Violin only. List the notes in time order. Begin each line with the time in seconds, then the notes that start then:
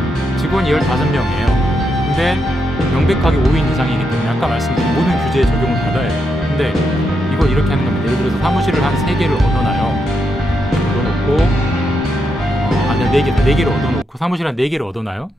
0.49 F5
0.81 A5
1.15 A5
1.48 G5
4.45 F5
4.77 A5
5.09 G5
5.44 F5
6.10 D#5
8.41 G5
8.75 A#5
9.09 A5
9.41 G5
10.08 F5
12.39 F5
12.72 A5
13.05 G5
13.38 F5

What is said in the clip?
직원이 15명이에요. 근데 명백하게 5인 이상이기 때문에 아까 말씀드린 모든 규제에 적용을 받아야 돼요. 근데 이걸 이렇게 하는 겁니다. 예를 들어서 사무실을 한 3개를 얻어놔요. 얻어놓고 어, 아, 네, 4개다. 4개를 얻어놓고 사무실 한 4개를 얻어놔요.